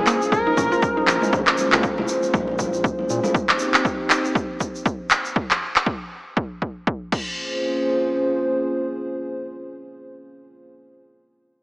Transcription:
Already playing: analog synth pad A#3 C#4 F4 G#4 C5, analog synth lead G#4
0.07 synth arpeggio sound A#3, clap, shaker
0.22 muted conga, shaker
0.31 analog synth bass F1, synth arpeggio sound G#4, analog synth lead A#4, kick, shaker
0.47 synth arpeggio sound D#4, muted conga
0.57 analog synth bass A#1, synth arpeggio sound C#4, kick, high conga, shaker
0.72 synth arpeggio sound F4, muted conga, shaker
0.82 kick, shaker
0.97 synth arpeggio sound D#4, high conga
1.07 analog synth bass A#1, analog synth lead A#4, clap, muted conga, shaker
1.22 synth arpeggio sound G#3, high conga, shaker
1.33 analog synth bass A#1, kick, muted conga, low conga, shaker
1.47 clap
1.58 muted conga, high conga, shaker
1.72 analog synth bass C#2, clap, low conga, shaker
1.83 kick, shaker
1.98 analog synth bass F1, muted conga, high conga
2.08 shaker
2.23 muted conga, shaker
2.34 analog synth bass A#1, kick, high conga, shaker
2.48 muted conga
2.59 kick, high conga, shaker
2.73 muted conga, shaker
2.84 kick, shaker
2.99 high conga
3.10 analog synth bass A#2, muted conga, shaker
3.23 high conga, shaker
3.34 analog synth pad C4 D#4 G4, kick, shaker
3.49 clap
3.59 shaker
3.74 clap, shaker
3.85 kick, shaker
4.10 clap, shaker
4.25 shaker
4.35 kick, shaker
4.60 kick, shaker
4.75 shaker
4.86 kick, shaker
5.10 clap, shaker
5.25 shaker
5.36 kick
5.51 clap
5.76 clap
5.86 kick
6.37 kick
6.62 kick
6.87 kick
7.12 analog synth pad A#3 C#4 F4 G#4 C5, kick, crash

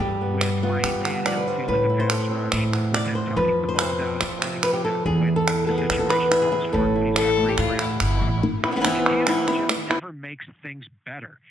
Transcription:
0.00 upright bass G2, nylon-string guitar G3 G4
0.21 nylon-string guitar B3
0.41 clap
0.63 nylon-string guitar B3 F4
0.83 upright bass G3, nylon-string guitar G4, clap
1.05 nylon-string guitar D3, clap
1.26 nylon-string guitar F3 D5, clap
1.37 nylon-string guitar B4
1.47 nylon-string guitar G3 C5
1.68 nylon-string guitar A2 B4, upright bass A2
1.90 nylon-string guitar E4
2.00 nylon-string guitar C5
2.10 nylon-string guitar A4, clap
2.31 nylon-string guitar C4
2.52 upright bass A2, nylon-string guitar E4, clap
2.73 nylon-string guitar E2, clap
2.94 nylon-string guitar D5, clap
3.05 nylon-string guitar B4
3.15 nylon-string guitar C5
3.36 upright bass F2, nylon-string guitar F3 B4
3.69 nylon-string guitar C5
3.76 nylon-string guitar B4, clap
3.82 nylon-string guitar C5
4.00 nylon-string guitar C4
4.21 upright bass F3, nylon-string guitar F4, clap
4.42 nylon-string guitar C3, clap
4.63 nylon-string guitar B4, clap
4.73 nylon-string guitar G4
4.85 nylon-string guitar A4
5.06 nylon-string guitar E2 G#4, upright bass E2
5.28 nylon-string guitar E4
5.36 nylon-string guitar A4
5.48 nylon-string guitar E4, clap
5.67 nylon-string guitar B3 A4
5.78 nylon-string guitar G#4
5.90 upright bass E3, clap
5.99 nylon-string guitar A4
6.09 nylon-string guitar E2 B4, clap
6.31 nylon-string guitar E4, clap
6.42 nylon-string guitar G#4
6.52 nylon-string guitar E4
6.73 upright bass A1, nylon-string guitar A2 A4
6.95 nylon-string guitar E4
7.16 violin A4, clap
7.38 nylon-string guitar A3
7.48 violin G4
7.58 upright bass A2, nylon-string guitar E4, violin F4, clap
7.79 nylon-string guitar E2, violin E4, clap
8.00 upright bass G1, violin E4, clap
8.22 upright bass A1
8.43 muted nylon-string guitar stroke
8.64 nylon-string guitar B3 C4 E4, clap
8.71 nylon-string guitar E3 B3 C4 E4
8.76 nylon-string guitar E3 B3 C4 E4
8.80 nylon-string guitar E3 B3 C4 E4
8.85 nylon-string guitar E3 B3 C4 E4, clap
9.06 clap
9.27 nylon-string guitar E3 B3 C4 E4, clap
9.47 nylon-string guitar B3 C4 E4, clap
9.69 muted nylon-string guitar stroke, clap
9.90 nylon-string guitar B3 C4 E4, clap

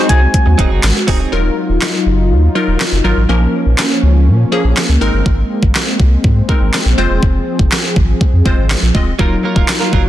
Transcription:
Already playing: synth stab G#3 D#4 F#4 C5, analog synth pad G#3 C4 F#4, soft synth lead D#5
0.09 sub bass C2, clean electric guitar F#3 C4 D#4 G#4, soft synth lead G#5, kick, closed hi-hat
0.21 muted clean electric guitar stroke
0.34 muted clean electric guitar stroke, kick, closed hi-hat
0.46 sub bass D#2, muted clean electric guitar stroke
0.58 sub bass D#1, clean electric guitar F#3 C4 D#4 G#4, kick, closed hi-hat
0.70 sub bass F#1, clean electric guitar F#3 C4 D#4 G#4
0.83 sub bass G#1, snare, clap, closed hi-hat
0.95 muted clean electric guitar stroke
1.07 sub bass D1, clean electric guitar F#3 C4 D#4 G#4, kick, open hi-hat
1.19 clean electric guitar F#3 C4 D#4 G#4
1.32 sub bass D#1, synth stab F#3 D#4 F4 A#4, analog synth pad F#3 D#4 F4
1.69 sub bass D#1
1.81 snare, clap
2.06 sub bass F#1
2.31 sub bass D#2
2.55 synth stab F#3 D#4 F4 A#4
2.68 sub bass D#1
2.80 snare, clap
2.92 sub bass F1
3.04 sub bass G#1, synth stab F#3 D#4 F4 A#4
3.17 sub bass A1
3.29 sub bass A#1, synth stab F3 A#3 C#4 A#4, analog synth pad F3 A#3 C#4
3.66 sub bass A#1
3.78 snare, clap
4.03 sub bass C#2
4.27 sub bass A#2
4.52 synth stab F3 A#3 C#4 G#4
4.64 sub bass A#1
4.77 snare, clap
4.89 sub bass C#2
5.01 sub bass G#1, synth stab G#3 C4 D#4 A#4, analog synth pad G#3 C4
5.14 sub bass G1
5.26 sub bass G#1, kick
5.63 sub bass G#1, kick
5.75 snare, clap
6.00 sub bass C2, kick
6.24 sub bass G#2, kick
6.49 synth stab G#3 C4 D#4 A#4, kick
6.61 sub bass G#1
6.73 snare, clap
6.86 sub bass A#1
6.98 sub bass F1, analog synth pad F3 G#4, synth stab G#3 C4 F4 C5
7.10 sub bass E1
7.23 sub bass F1, kick
7.59 sub bass F1, kick
7.71 snare, clap
7.96 sub bass G#1, kick
8.21 kick
8.33 sub bass F2
8.45 sub bass F1, synth stab G#3 C4 F4 C5, kick
8.58 sub bass G#1
8.70 snare, clap
8.82 sub bass A#1
8.94 sub bass D1, synth stab G#3 C4 F4 D#5, kick
9.19 sub bass D#1, clean electric guitar F#3 A#3 F4 A#4, synth stab F#3 D#4 F4 A#4, analog synth pad F#3 D#4 F4, kick
9.43 clean electric guitar F#3 A#3 F4 A#4
9.56 sub bass D#1, clean electric guitar F#3 A#3 F4 A#4, kick
9.68 muted clean electric guitar stroke, snare, clap
9.80 clean electric guitar F#3 A#3 F4 A#4
9.92 sub bass F#1, clean electric guitar F#3 A#3 F4 A#4, kick
10.05 muted clean electric guitar stroke

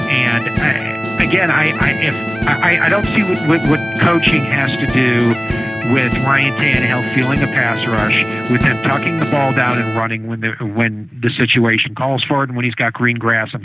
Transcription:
Already playing: bagpipes A2 A3 D5
0.11 snare
0.26 snare
0.41 bagpipes E5, snare
0.56 bagpipes C#5, concert bass drum, snare
0.80 bagpipes F#5
0.87 bagpipes E5
1.04 snare
1.19 concert bass drum, snare
1.49 bagpipes D5, snare
1.65 snare
1.76 bagpipes E5
1.80 bagpipes C#5, concert bass drum, snare
2.11 bagpipes E5, snare
2.27 snare
2.36 bagpipes G5
2.42 bagpipes F#5, concert bass drum, snare
2.72 bagpipes G5, snare
2.88 snare
3.04 bagpipes E5, concert bass drum, snare
3.18 snare
3.34 bagpipes F#5, snare
3.50 snare
3.65 bagpipes G5, concert bass drum, snare
3.95 snare
4.26 bagpipes A4, concert bass drum, snare
4.51 bagpipes D5
4.57 bagpipes C#5, snare
4.73 snare
4.88 bagpipes D5, concert bass drum, snare
5.03 snare
5.19 snare
5.31 bagpipes F#5, snare
5.35 bagpipes E5
5.50 bagpipes C#5, concert bass drum, snare
5.66 snare
5.81 bagpipes E5, snare
5.97 snare
6.12 concert bass drum, snare
6.41 bagpipes D5 F#5, snare
6.58 bagpipes C#5, snare
6.74 concert bass drum, snare
6.90 snare
7.06 snare
7.21 bagpipes B4, snare
7.32 bagpipes E5
7.36 bagpipes C#5, concert bass drum, snare
7.51 snare
7.67 bagpipes B4, snare
7.83 snare
7.94 bagpipes A4 C#5
7.98 concert bass drum, snare
8.14 snare
8.29 snare
8.45 snare
8.61 concert bass drum, snare
8.91 snare
9.18 bagpipes B4, snare
9.23 bagpipes A4
9.65 bagpipes B4, snare
9.69 bagpipes A4

